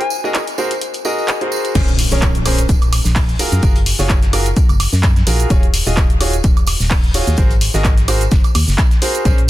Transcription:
0.01 soft synth lead G#5, closed hi-hat
0.10 tambourine
0.24 grand piano F#4 G#4 A#4 D#5, tambourine
0.34 clap, closed hi-hat, tambourine
0.47 closed hi-hat, tambourine
0.58 grand piano F#4 G#4 A#4 C5, tambourine
0.71 closed hi-hat, tambourine
0.81 closed hi-hat, tambourine
0.94 closed hi-hat, tambourine
1.05 grand piano F#4 G#4 A#4 D#5, tambourine
1.18 tambourine
1.28 clap, closed hi-hat, tambourine
1.41 grand piano F#4 G#4 A#4 C5, closed hi-hat
1.52 tambourine
1.65 closed hi-hat, tambourine
1.75 fm bass A#1, grand piano C#4 G#4 A#4 C5, kick, closed hi-hat, crash, tambourine, impact, shaker
1.88 closed hi-hat, shaker
1.99 open hi-hat, tambourine
2.12 fm bass A#1, grand piano C#4 G#4 A#4 C#5, tambourine, shaker
2.22 kick, snare, clap, closed hi-hat, tambourine, shaker
2.35 closed hi-hat, shaker
2.45 grand piano C#4 G#4 A#4 C5, open hi-hat, tambourine, high woodblock
2.58 closed hi-hat, tambourine, shaker
2.69 fm bass A#1, kick, closed hi-hat, tambourine, shaker
2.82 closed hi-hat, tambourine, high woodblock, shaker
2.93 open hi-hat, tambourine, high woodblock
3.04 fm bass A#1, snare, tambourine, shaker
3.16 kick, snare, clap, closed hi-hat, open hi-hat, tambourine, shaker
3.29 closed hi-hat, shaker
3.39 grand piano F4 F#4 G#4 A#4, open hi-hat, tambourine
3.52 fm bass F#2, closed hi-hat, tambourine, shaker
3.62 fm bass F#1, grand piano F4 F#4 G#4 A#4, kick, closed hi-hat, tambourine, shaker
3.76 closed hi-hat, shaker
3.86 open hi-hat, tambourine
3.99 fm bass F#1, grand piano F4 F#4 G#4 C#5, snare, tambourine, shaker
4.09 kick, snare, clap, closed hi-hat, tambourine, shaker
4.22 snare, closed hi-hat, shaker
4.33 grand piano F4 F#4 G#4 A#4, open hi-hat, tambourine, high woodblock
4.46 closed hi-hat, tambourine, shaker
4.57 kick, closed hi-hat, tambourine, shaker
4.69 fm bass F#1, closed hi-hat, tambourine, high woodblock, shaker
4.80 open hi-hat, tambourine, high woodblock
4.92 fm bass F#2, snare, tambourine, shaker
5.03 kick, snare, clap, closed hi-hat, tambourine, shaker
5.16 snare, closed hi-hat, shaker
5.27 fm bass A#1, grand piano F4 F#4 G#4 A#4, open hi-hat, tambourine
5.40 closed hi-hat, tambourine, shaker
5.50 fm bass D#1, grand piano F4 F#4 G#4 C#5, kick, closed hi-hat, tambourine, shaker
5.63 closed hi-hat, shaker
5.74 open hi-hat, tambourine
5.86 fm bass D#1, grand piano F4 F#4 G#4 D#5, tambourine, shaker
5.97 kick, snare, clap, closed hi-hat, tambourine, shaker
6.10 closed hi-hat, shaker
6.21 grand piano F4 F#4 G#4 C#5, open hi-hat, tambourine, high woodblock
6.33 closed hi-hat, tambourine, shaker
6.44 fm bass D#1, kick, closed hi-hat, tambourine, shaker
6.57 closed hi-hat, tambourine, high woodblock, shaker
6.67 open hi-hat, tambourine, high woodblock
6.80 fm bass D#1, snare, tambourine, shaker
6.90 kick, snare, clap, closed hi-hat, open hi-hat, tambourine, shaker
7.04 closed hi-hat, shaker
7.14 grand piano F4 F#4 G#4 C#5, open hi-hat, tambourine
7.27 fm bass D#2, closed hi-hat, tambourine, shaker
7.37 fm bass G#1, grand piano F#4 G#4 A#4 C5, kick, closed hi-hat, tambourine, shaker
7.51 closed hi-hat, tambourine, shaker
7.61 open hi-hat, tambourine
7.74 fm bass G#1, grand piano F#4 G#4 A#4 D#5, snare, tambourine, shaker
7.84 kick, snare, clap, closed hi-hat, tambourine, shaker
7.97 snare, closed hi-hat, shaker
8.08 grand piano F#4 G#4 A#4 C5, open hi-hat, tambourine, high woodblock
8.21 closed hi-hat, tambourine, shaker
8.31 fm bass F#1, kick, snare, closed hi-hat, tambourine, shaker
8.44 closed hi-hat, tambourine, high woodblock, shaker
8.54 fm bass D#2, open hi-hat, tambourine, high woodblock, shaker
8.68 fm bass F#1, snare, tambourine, shaker
8.78 kick, snare, clap, closed hi-hat, tambourine, shaker
8.91 snare, closed hi-hat, shaker
9.02 grand piano F#4 G#4 A#4 C5, open hi-hat, tambourine
9.15 closed hi-hat, tambourine, shaker
9.25 fm bass A#1, grand piano C#4 G#4 A#4 C5, kick, closed hi-hat, tambourine, shaker
9.38 closed hi-hat, shaker

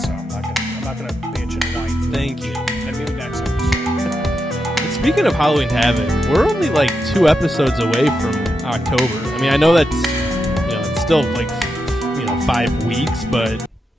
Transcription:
0.04 fretless electric bass E1, marimba E3, kick, cabasa
0.18 cabasa
0.29 marimba B2, tabla tin, tabla ge, cabasa
0.44 cabasa, low woodblock
0.56 marimba A3, finger snap, cabasa
0.71 cabasa
0.82 marimba B2, kick, tabla na, cabasa
0.97 tabla na, tabla tin, cabasa
1.09 marimba E3, kick, cabasa
1.23 marimba E4, cabasa, low woodblock
1.35 fretless electric bass E1, marimba B3, kick, cabasa
1.49 marimba E4, cabasa
1.61 finger snap, cabasa
1.75 marimba E4, tabla ge, cabasa
1.88 marimba B3, cabasa
2.02 marimba B2, cabasa
2.14 fretless electric bass E1, synth drone E3 B3 G4 F#5, marimba E3, kick, cabasa
2.29 closed hi-hat, cabasa
2.41 marimba B2, clarinet B4, tabla ge, cabasa
2.55 closed hi-hat, cabasa, low woodblock
2.67 marimba A3, finger snap, cabasa
2.81 closed hi-hat, tabla ge, cabasa
2.93 marimba B2, clarinet A4, tabla na, cabasa
3.07 kick, closed hi-hat, tabla na, cabasa
3.12 clarinet A4
3.19 marimba E3, clarinet G4, cabasa
3.33 marimba E4, closed hi-hat, tabla na, cabasa
3.46 fretless electric bass B1, kick, cabasa
3.59 marimba B3, closed hi-hat, tabla tin, cabasa
3.72 finger snap, cabasa
3.86 marimba B3, closed hi-hat, tabla ge, cabasa, low woodblock
3.98 marimba G3, clarinet D5, tabla tin, cabasa
4.11 marimba G3, closed hi-hat, tabla na, cabasa
4.24 fretless electric bass E1, marimba E3, synth drone E4, kick, cabasa
4.38 closed hi-hat, cabasa
4.51 marimba B2, clarinet B4, tabla tin, tabla ge, cabasa
4.65 closed hi-hat, cabasa, low woodblock
4.77 marimba A3, finger snap, cabasa
4.91 closed hi-hat, cabasa
5.03 marimba B2, clarinet C#5, kick, tabla na, cabasa
5.17 closed hi-hat, tabla tin, cabasa
5.30 marimba E3, clarinet D5, kick, cabasa
5.44 marimba E4, closed hi-hat, cabasa, low woodblock
5.56 kick, cabasa
5.70 fretless electric bass B1, marimba B3, closed hi-hat, cabasa
5.82 fretless electric bass B1, finger snap, cabasa
5.97 marimba B3, closed hi-hat, tabla ge, cabasa
6.09 fretless electric bass E1, marimba G3, clarinet A4, cabasa
6.23 marimba G3, closed hi-hat, cabasa
6.35 fretless electric bass E1, marimba E3, synth drone A3 C#4, kick, cabasa
6.49 closed hi-hat, cabasa
6.54 clarinet D5
6.61 marimba B2, clarinet C#5, tabla ge, cabasa
6.76 closed hi-hat, cabasa, low woodblock
6.88 marimba A3, finger snap, cabasa
7.02 closed hi-hat, tabla ge, cabasa
7.14 marimba B2, clarinet C#5, tabla na, cabasa
7.27 kick, closed hi-hat, tabla na, cabasa
7.40 marimba E3, cabasa
7.54 marimba E4, closed hi-hat, tabla na, cabasa
7.67 fretless electric bass B1, clarinet E5, kick, cabasa
7.80 marimba B3, closed hi-hat, tabla tin, cabasa
7.94 finger snap, cabasa
8.07 marimba B3, closed hi-hat, tabla ge, cabasa, low woodblock
8.19 marimba G3, clarinet A4, tabla tin, cabasa
8.33 marimba G3, closed hi-hat, tabla na, cabasa
8.45 fretless electric bass E1, synth drone D3 A3 E4 F#4, marimba E3, kick, cabasa
8.59 closed hi-hat, cabasa
8.72 marimba B2, tabla tin, tabla ge, cabasa
8.86 closed hi-hat, tabla na, cabasa, low woodblock
8.98 marimba A3, finger snap, cabasa
9.12 closed hi-hat, cabasa
9.25 marimba B2, clarinet F#4, kick, tabla na, cabasa
9.39 closed hi-hat, tabla na, tabla tin, cabasa
9.51 marimba E3, kick, cabasa
9.65 marimba E4, closed hi-hat, tabla na, cabasa, low woodblock
9.78 kick, cabasa
9.91 fretless electric bass B1, marimba B3, closed hi-hat, cabasa
10.03 clarinet C#5, finger snap, cabasa
10.17 marimba B3, closed hi-hat, tabla ge, cabasa
10.30 fretless electric bass E1, marimba F#3, cabasa
10.44 fretless electric bass E1, marimba F#3, closed hi-hat, cabasa
10.57 fretless electric bass E1, marimba E3, synth drone E3 B3 G4 F#5, clarinet D5, kick, cabasa
10.71 closed hi-hat, cabasa
10.82 marimba B2, tabla ge, cabasa
10.97 kick, closed hi-hat, cabasa, low woodblock
11.09 marimba A3, clarinet B4, tabla tin, cabasa
11.23 closed hi-hat, tabla ge, cabasa
11.34 marimba B2, kick, tabla tin, cabasa
11.49 closed hi-hat, tabla na, cabasa
11.62 marimba E3, clarinet G4, finger snap, cabasa
11.75 marimba E4, closed hi-hat, cabasa
11.88 fretless electric bass B1, clarinet G4, kick, cabasa
12.01 marimba B3, closed hi-hat, tabla na, tabla tin, cabasa
12.15 cabasa
12.28 marimba B3, closed hi-hat, tabla ge, cabasa, low woodblock
12.41 marimba G3, cabasa
12.54 marimba G3, closed hi-hat, tabla na, cabasa
12.67 fretless electric bass E1, marimba E3, kick, cabasa
12.81 closed hi-hat, cabasa
12.93 marimba B2, tabla ge, cabasa
13.07 kick, closed hi-hat, cabasa, low woodblock
13.20 marimba A3, tabla tin, cabasa
13.33 closed hi-hat, cabasa
13.46 marimba B2, kick, tabla tin, cabasa
13.60 closed hi-hat, tabla na, cabasa

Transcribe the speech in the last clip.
So I'm not gonna I'm not gonna bitch and whine too Thank much. you. Maybe next episode. Uh, Speaking of Halloween Havoc, we're only like two episodes away from October. I mean, I know that's you know it's still like f- you know five weeks, but